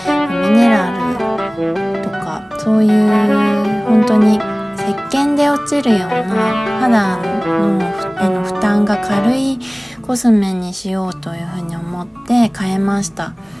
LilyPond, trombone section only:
\new Staff \with { instrumentName = "Trombone section" } { \time 4/4 \key d \major \tempo 4 = 159 d'8 cis'4. b4 a8 g8 | e8 g4. r2 | a8 cis'4 r8 b4 a8 g8~ | g4 r2. |
b8 a4. g8 fis4 e8~ | e8 r8 g8 fis2 r8 | r1 | }